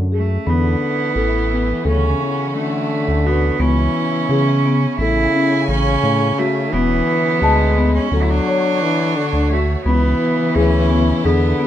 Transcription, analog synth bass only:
0.00 0.38 F#2 medium
0.47 0.76 E2 medium
1.16 1.73 A1 medium
1.85 2.14 D2 medium
3.08 3.51 D2 medium
3.59 3.88 C#2 loud
4.29 4.87 C#3 medium
4.98 5.27 A1 medium
5.68 5.97 A1 loud
6.03 6.32 A2 medium
6.73 7.02 E1 loud
7.42 7.99 D2 loud
8.11 8.40 D2 medium
9.33 9.76 D2 medium
9.86 10.14 C#2 loud
10.55 11.13 D2 medium
11.25 11.54 E2 medium

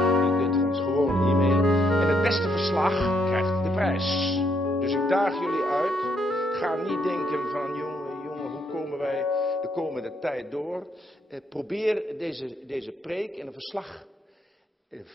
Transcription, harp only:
0.00 2.09 A#3 medium
0.00 0.52 C#4 medium
0.00 2.41 F#4 medium
0.52 1.06 C#4 medium
0.79 1.61 A#4 medium
1.07 3.82 C#4 medium
1.62 2.45 A#4 medium
2.17 2.99 A#3 medium
2.45 4.57 A#4 medium
2.99 5.53 A#3 medium
3.27 4.08 F#4 medium
3.82 4.36 C#4 medium
4.09 6.53 F#4 medium
4.36 4.97 C#4 medium
4.64 5.53 G#4 medium
4.91 6.88 D4 medium
5.47 6.30 A4 medium
6.02 9.10 B3 medium
6.30 7.17 A4 medium
6.88 7.76 D4 medium
7.17 8.68 A4 medium
7.77 8.37 D4 medium
8.07 9.00 F#4 medium
8.38 9.14 D4 medium
8.68 9.10 A4 soft
9.00 13.66 F#4 soft
9.04 13.70 A#4 medium
9.04 13.74 C#5 soft
9.12 13.78 F#5 soft

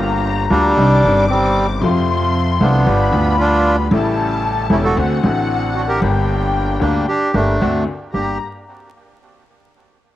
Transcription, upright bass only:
0.00 0.46 G1 medium
0.50 0.72 D2 loud
0.77 0.99 C2 loud
1.04 1.79 G1 medium
1.82 2.57 F2 loud
2.61 2.83 C2 loud
2.87 3.09 G1 loud
3.13 3.88 D2 medium
3.91 4.66 A1 loud
4.70 4.92 E1 loud
4.97 5.19 D2 loud
5.23 5.98 A1 loud
6.01 6.77 G1 loud
6.81 7.03 D2 loud
7.34 7.56 G1 medium
7.61 7.83 D2 medium
8.14 8.36 G1 medium

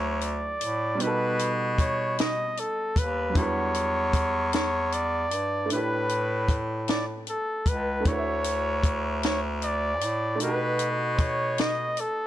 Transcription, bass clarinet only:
0.00 0.57 D2 loud
0.63 1.03 A2 loud
1.02 2.66 B2 loud
2.97 3.32 D#2 loud
3.36 5.34 E2 loud
5.33 5.67 G2 loud
5.72 7.36 A2 loud
7.67 8.02 C#2 loud
8.06 10.04 D2 loud
10.03 10.43 A2 loud
10.42 12.06 B2 loud

